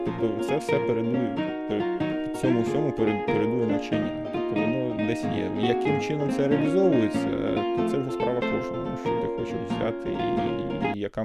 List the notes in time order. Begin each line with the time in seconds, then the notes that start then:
Already playing: F4
0.06 A#2 F3 A#3 C#4 F4 A#4
0.18 A#3 C#4 F4 A#4
0.39 A#3 C#4 F4 A#4
0.49 A#3 C#4 F4 G#4 A#4
0.71 A#2 F3 A#3 C#4 F4 A#4
0.82 A#3 C#4 F4 A#4
1.04 A#3 C#4 F4 A#4
1.14 A#3 C#4 F4 A#4
1.36 D#3 F#3 D#4 F#4 A#4
1.47 D#4 F#4 A#4
1.69 D#4 F#4 A#4
1.79 F#3 D#4 F4 F#4 A#4
2.00 D#3 F#3 D#4 F#4 A#4
2.11 D#4 F#4 A#4
2.34 D#4 F#4 A#4
2.43 F#3 D#4 F4 F#4 A#4
2.66 D3 A#3 D4 F4 G#4
2.76 D4 F4 G#4
2.98 D4 F4 G#4
3.08 A#3 D4 F4 G#4
3.27 D3 A#3 D4 F4 G#4 A#4
3.39 D4 F4 G#4
3.61 D4 F4 G#4
3.71 A#3 D4 F4 G#4
3.92 D#3 F3 A#3 D#4 G4 D#5
4.02 A#3 D#4 G4 D#5
4.25 A#3 D#4 G4 D#5
4.34 A#3 D#4 F4 G4 D#5
4.57 D#3 F3 A#3 D#4 G4 D#5
4.67 A#3 D#4 G4 D#5
4.90 A#3 D#4 G4 D#5
5.02 A#3 D#4 G4 D#5
5.22 G#2 D#3 A#3 C4 D#4 G#4
5.34 A#3 C4 D#4 G#4
5.55 A#3 C4 D#4 G#4
5.63 A#3 C4 D#4 F#4
5.68 G#4
5.87 G#2 D#3 A#3 C4 D#4 G#4
5.99 A#3 C4 D#4 G#4
6.20 A#3 C4 D#4 G#4
6.30 A#3 C4 D#4 G#4
6.50 A#2 F3 A#3 C#4 F4 A#4
6.59 D#4 A#4
6.63 A#3 C#4 F4
6.83 A#3 C#4 F4 A#4
6.92 A#3 C#4 D#4 F4 A#4
7.14 A#2 F3 A#3 C#4 F4 A#4
7.26 A#3 C#4 F4 A#4
7.47 A#3 C#4 F4 A#4
7.56 A#3 C#4 F4 A#4
7.77 F3 A3 C4 F4 A4
7.88 C4 F4 A4
8.09 C4 F4 A4
8.20 A3 C4 F4 A4
8.41 F3 A3 C4 F4 A4 C5
8.52 C4 F4 A4
8.73 C4 F4 A4
8.84 A3 C4 F4 A4
9.06 A#2 F3 A#3 C#4 F4 A#4
9.17 A#3 C#4 F4 A#4
9.38 A#3 C#4 F4 A#4
9.49 A#3 C#4 F4 A#4
9.70 A#2 F3 A#3 C#4 F4 A#4
9.81 A#3 C#4 F4 A#4
10.05 A#3 C#4 F4 A#4
10.14 A#3 C#4 F4 A#4
10.20 F4
10.36 A#2 F3 A#3 C#4 F4 A#4
10.46 A#3 C#4 F4 A#4
10.70 A#3 C#4 F4 A#4
10.80 A#3 C#4 F4 A#4
10.84 G#4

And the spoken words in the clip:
Тобто це все передує, цьому всьому передує навчання. Тобто воно десь є. Яким чином це реалізовується, то це вже справа кожного, що ти хочеш взяти, і яка